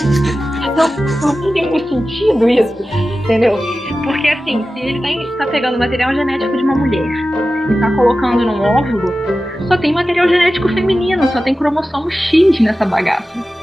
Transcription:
<<
  \new Staff \with { instrumentName = "Violin section" } { \time 6/8 \key c \mixolydian \tempo 4. = 63 r4 f''8 r4 f''8 | r4 g''8 bes''8 c'''8 d'''8 | r4 f''8 r4 f''8 | r4 f''8 r4 f''8 |
r4 f''8 r4 e''8 | r4 f''8 r4 <f'' g''>8 | }
  \new Staff \with { instrumentName = "Violin section" } { \time 6/8 \key c \mixolydian r4 bes'8 r4 ces''8 | r4 c''8 r4 c''8 | r4 c''8 r4 c''8 | r4 c''8 r4 c''8 |
r4 bes'8 r4 c''8 | r4 c''8 r4 <c'' g''>8 | }
  \new Staff \with { instrumentName = "Clarinet" } { \time 6/8 \key c \mixolydian f'8 des'4 g'8 f'4 | e'4 r8 f'16 g'16 a'16 g'16 f'16 e'16 | d'8 c'4 f'8 a'4 | g'8 f'4 ees'4. |
g'8 f'4 bes'8 a'8 g'8 | f'2~ f'8 r8 | }
  \new Staff \with { instrumentName = "Viola section" } { \time 6/8 \key c \mixolydian r4 des'8 r4 ces'8 | r4 g8 r4 g8 | r4 a8 r4 a8 | r4 a8 r4 a8 |
r4 bes8 r4 g8 | r4 a8 a8 bes8 c'8 | }
  \new Staff \with { instrumentName = "Cello section" } { \clef bass \time 6/8 \key c \mixolydian des,4. des,4. | c,4. g,4. | f,4. c,4. | ees,4. ees,4. |
des,4. c,4. | f,4. c,4. | }
  \new Staff \with { instrumentName = "Double bass section" } { \clef bass \time 6/8 \key c \mixolydian des,4. des,4. | c,4. g,,4. | f,,4. c,4. | ees,4. ees,4. |
des,4. c,4. | f,,4. c,4. | }
>>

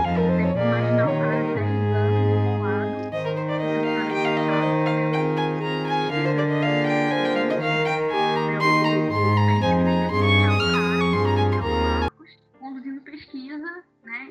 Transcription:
<<
  \new Staff \with { instrumentName = "Violin" } { \time 3/4 \key aes \major \tempo 4 = 120 f''16 bes'16 c''16 des''16 d''8 ees''8 des''8 c''16 bes'16 | aes'2~ aes'8 r8 | \key ees \major ees''16 bes'16 c''16 d''16 ees''8 f''8 g''16 f''16 ees''16 d''16 | ees''8 f''8 g''8 aes''8 bes''8 aes''8 |
f''16 c''16 d''16 ees''16 f''8 g''8 aes''16 g''16 f''16 ees''16 | f''8 g''8 aes''8 bes''8 c'''8 bes''8 | \key aes \major c'''8 bes''8 aes''8 bes''8 c'''16 des'''8 ees'''16 | f'''16 ees'''8 des'''16 c'''16 bes''16 aes''16 c'''16 bes''8. aes''16 | }
  \new Staff \with { instrumentName = "Flute" } { \time 3/4 \key aes \major f''16 bes'16 c''16 des''16 d''8 ees''8 des''8 c''16 bes'16 | aes'2~ aes'8 r8 | \key ees \major c''4 bes'4 g'4 | c''4 bes'4 aes'4 |
bes'4 d''4 c''4 | bes'4 g'4 ees'4~ | \key aes \major ees'8 r8 c''4 aes'4~ | aes'2 bes'4 | }
  \new Staff \with { instrumentName = "Pipe organ" } { \time 3/4 \key aes \major <c' ees' a'>4 <bes f' aes'>4 <bes ees' g'>4 | aes4 <c' ees' aes'>4 <c' ees' aes'>4 | \key ees \major r4 <bes ees' g'>4 <bes ees' g'>4 | r4 <c' f' aes'>4 <c' f' aes'>4 |
r4 <bes f' aes'>4 <bes f' aes'>4 | r4 <bes ees' g'>4 <bes ees' g'>4 | \key aes \major aes4 <c' ees' aes'>4 <c' ees' aes'>4 | r4 <c' f' aes'>4 <c' f' aes'>4 | }
  \new Staff \with { instrumentName = "Pipe organ" } { \clef bass \time 3/4 \key aes \major f,4 bes,4 ees4 | aes,2~ aes,8 r8 | \key ees \major ees2.~ | ees2. |
d2. | ees2. | \key aes \major aes,4 f,4 g,4 | f,4 g,4 ees,4 | }
  \new Staff \with { instrumentName = "Cello" } { \clef bass \time 3/4 \key aes \major f,4 bes,4 ees4 | aes,2~ aes,8 r8 | \key ees \major ees2.~ | ees2. |
d2. | ees2. | \key aes \major aes,4 f,4 g,4 | f,4 g,4 ees,4 | }
>>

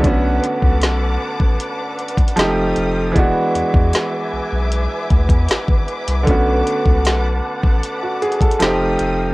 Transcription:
<<
  \new Staff \with { instrumentName = "String section" } { \time 4/4 \key b \dorian \tempo 4 = 77 << { <b' d'''>2. <a' ees'''>4 | <b' d'''>1~ | <b' d'''>2. <a' ees'''>4 | } \\ { <fis'' a''>2. <f'' g''>4 | <e'' gis''>1 | <fis'' a''>2. <f'' g''>4 | } >> }
  \new Staff \with { instrumentName = "Grand piano" } { \time 4/4 \key b \dorian r1 | r1 | r2 r16 fis'16 gis'16 a'8 r8. | }
  \new Staff \with { instrumentName = "Grand piano" } { \time 4/4 \key b \dorian <d a b cis' fis'>2. <f gis a c' ees' g'>4 | <e gis b d' fis'>1 | <d a b cis' fis'>2. <f a c' ees' g'>4 | }
  \new Staff \with { instrumentName = "Sub bass" } { \clef bass \time 4/4 \key b \dorian b,,8 r16 cis,16 b,,8 r16 a,,16 r4 f,,8 f,,8 | e,,16 r16 e,16 e,16 r8 b,,16 b,,8 r16 d,16 e,16 gis,,16 gis,,16 r16 c,16 | b,,8 r16 cis,16 b,,8 r16 a,,16 r4 f,,8 f,,8 | }
  \new DrumStaff \with { instrumentName = "Drums" } \drummode { \time 4/4 <hh bd>8 hh16 bd16 <hh sn>8. bd16 hh8 hh32 hh32 <hh bd>32 hh32 <hh sn>8 hh8 | <hh bd>8 hh16 bd16 <hh sn>4 hh8 <hh bd>16 <hh bd>16 <hh sn>16 bd16 hh16 hh16 | <hh bd>8 hh16 bd16 <hh sn>8. bd16 hh8 hh32 hh32 <hh bd>32 hh32 <hh sn>8 hh8 | }
>>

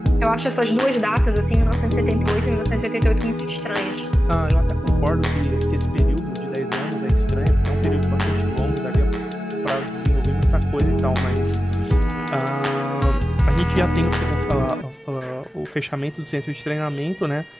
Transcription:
<<
  \new Staff \with { instrumentName = "String machine" } { \time 4/4 \key e \major \tempo 4 = 81 << { <b' dis'''>1~ | <b' dis'''>1 | <a fis'' e'''>1~ | <a fis'' e'''>1 |
<b' dis'''>1 | } \\ { gis''1~ | gis''1~ | gis''1~ | gis''1~ |
gis''1 | } >> }
  \new Staff \with { instrumentName = "FM electric piano" } { \time 4/4 \key e \major <e b dis' gis'>2~ <e b dis' gis'>8 <e b dis' gis'>4. | <e b dis' gis'>2~ <e b dis' gis'>8 <e b dis' gis'>4. | <fis a e' gis'>2~ <fis a e' gis'>8 <fis a e' gis'>4. | <fis a e' gis'>2~ <fis a e' gis'>8 <fis a e' gis'>4. |
<e b dis' gis'>2~ <e b dis' gis'>8 <e b dis' gis'>4. | }
  \new Staff \with { instrumentName = "Tenor saxophone" } { \time 4/4 \key e \major r1 | r1 | r1 | r1 |
b4. cis'8 b4 b8. r16 | }
  \new Staff \with { instrumentName = "Fingered electric bass" } { \clef bass \time 4/4 \key e \major r4. r16 e,,4. r16 b,,16 r16 | r4. r16 e,,8 r16 e,,4~ e,,16 r16 | r4. r16 fis,,4. r16 cis,16 r16 | r4. r16 fis,,8 r16 fis,,4~ fis,,16 r16 |
r4. r16 e,,4. r16 b,,16 r16 | }
  \new DrumStaff \with { instrumentName = "Drums" } \drummode { \time 4/4 <hh bd>16 hh16 hh16 hh16 <hc hh>16 hh16 <hh bd>16 hh16 <hh bd>16 <hc hh>16 hh16 hh16 <hc hh>16 hh16 hh16 hh16 | <hh bd>16 <hc hh>16 hh16 hh16 <hc hh>16 hh16 <hh bd>16 hh16 <hh bd>16 hh16 <hh bd>16 hh16 <hc hh>16 hh16 hh16 hh16 | <hh bd>16 hh16 hh16 hh16 <hc hh>16 hh16 <hh bd>16 hh16 <hh bd>16 <hc hh>16 hh16 hh16 <hc hh>16 hh16 hh16 hh16 | <hh bd>16 <hc hh>16 hh16 hh16 <hc hh>16 hh16 <hh bd>16 hh16 <hh bd>16 hh16 <hh bd>16 hh16 <hc hh>16 hh16 hh16 hh16 |
<hh bd>16 hh16 hh16 hh16 <hc hh>16 hh16 <hh bd>16 hh16 <hh bd>16 <hc hh>16 hh16 hh16 <hc hh>16 hh16 hh16 hh16 | }
>>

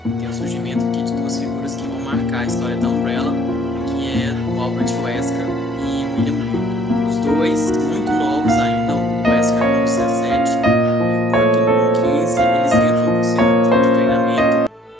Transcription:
<<
  \new Staff \with { instrumentName = "Grand piano" } { \time 6/8 \key bes \minor \tempo 4. = 58 r2. | r2. | r2. | r4. bes'4 ges''8 |
f''4 ees''8 des''4 f''8 | ees''4 des''8 a'4 f''8 | ees''4 des''8 c''4 ees''8 | }
  \new Staff \with { instrumentName = "Grand piano" } { \time 6/8 \key bes \minor bes,8 f8 bes8 des'8 f'8 des'8 | bes,8 f8 bes8 des'8 f'8 des'8 | bes,8 f8 bes8 des'8 f'8 des'8 | bes,8 ges8 bes8 ees'8 ges'8 ees'8 |
bes,8 f8 bes8 des'8 f'8 des'8 | bes,8 f8 a8 c'8 f'8 c'8 | bes,8 f8 bes8 des'8 f'8 des'8 | }
>>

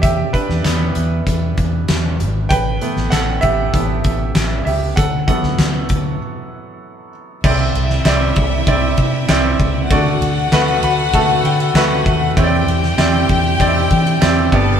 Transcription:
<<
  \new Staff \with { instrumentName = "Violin section" } { \time 4/4 \key c \lydian \tempo 4 = 97 r1 | r1 | r1 | <e' e''>1 |
<fis' fis''>1 | <g' g''>2.~ <g' g''>8 <a' a''>8 | }
  \new Staff \with { instrumentName = "Grand piano" } { \time 4/4 \key c \lydian << { <g' e''>8 <d' b'>2. r8 | <b' g''>4 <a' fis''>8 <g' e''>2 <g' e''>8 | <a' fis''>8 <a' fis''>2. r8 | r1 |
r4. b''8 a''8 g''8 fis''8 e''8 | r1 | } \\ { r1 | r1 | r1 | <c' e' d''>4 <c' e' d''>4 <c' e' d''>4 <c' e' d''>4 |
<a fis' d''>4 <a fis' b'>4 <a fis' a'>4 <a fis' b'>4 | <c' e' cis'' d''>4 <c' e' d''>4 <c' ees' e' d''>4 <c' e' d''>8 <b g' d''>8 | } >> }
  \new Staff \with { instrumentName = "Grand piano" } { \clef bass \time 4/4 \key c \lydian r4 <e g b>4. r4. | r8 <e a b>4. <e a b>8 r4. | r8 <e fis b>4. r2 | c4. r2 r8 |
d4. r2 r8 | e4. r2 g,8 | }
  \new Staff \with { instrumentName = "Fingered electric bass" } { \clef bass \time 4/4 \key c \lydian e,8 r16 e,16 e,8 e,8 e,8 e,8 e,8 aes,,8 | a,,8 r16 a,,16 a,,8 a,,8 a,,8 a,,8 a,,8 cis,8 | d,8 r16 d,16 d,8 d,8 r2 | c,8 c,8 c,8 c,8 c,8 c8 c,8 cis,8 |
d,8 d,8 d,8 d,8 d,8 d8 d,8 ees,8 | e,8 e,8 e,8 e,8 e,8 e8 e,8 g,,8 | }
  \new DrumStaff \with { instrumentName = "Drums" } \drummode { \time 4/4 <hh bd>8 <hh bd>16 sn16 <hc hh sn>8 hh8 <hh bd>8 <hh bd>8 <hc hh sn>8 hh8 | <hh bd>8 hh16 sn16 <hc hh sn>8 <hh bd>8 <hh bd>8 <hh bd>8 <hc hh sn>8 hho8 | <hh bd>8 <hh bd>16 sn16 <hc hh sn>8 <hh bd>8 r4 r4 | <cymc bd>8 cymr16 sn16 <hc cymr sn>8 <bd cymr>8 <bd cymr>8 <bd cymr>8 <hc cymr sn>8 <bd cymr>8 |
<bd cymr>8 cymr8 <hc cymr sn>16 cymr16 cymr8 <bd cymr>8 cymr16 cymr16 <hc cymr sn>8 <bd cymr>8 | <bd cymr>8 cymr16 sn16 <hc cymr sn>8 <bd cymr>8 <bd cymr>8 <bd cymr>16 cymr16 <hc cymr sn>8 <bd cymr>8 | }
>>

